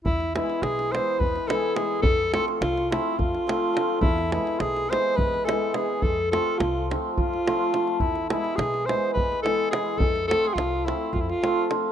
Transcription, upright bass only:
\new Staff \with { instrumentName = "Upright bass" } { \clef bass \time 7/8 \tempo 4 = 106 e,4 b,,4 e,8 r4 | f,4 c,4 f,8 r4 | e,4 b,,4 e,8 r4 | f,4 c,4 f,8 r4 |
e,4 b,,4 e,8 r4 | f,4 c,4 f,8 r4 | }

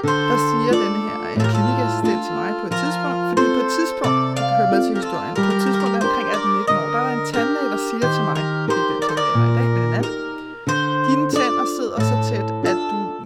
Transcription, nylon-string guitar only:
\new Staff \with { instrumentName = "Nylon-string guitar" } { \time 4/4 \key d \phrygian \tempo 4 = 90 d4 <a d' f'>4 a,4 <a d' f'>4 | f4 <c' f' a'>4 c4 <c' f' a'>4 | g4 <d' g' bes'>4 d4 <d' g' bes'>4 | ees4 <ees' g' bes'>4 bes,4 <ees' g' bes'>4 |
d4 <d' f' a'>4 a,4 <d' f' a'>4 | }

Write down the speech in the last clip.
der siger denne her øh, klinikassistent til mig på et tidspunkt, fordi på et tidspunkt, det kan høre med til historien, på et tidspunkt, der er omkring 18-19 år, der er der en tandlæge, der siger til mig, ikke den tandlæge, jeg har i dag, men en anden, dine tænder sidder så tæt, at du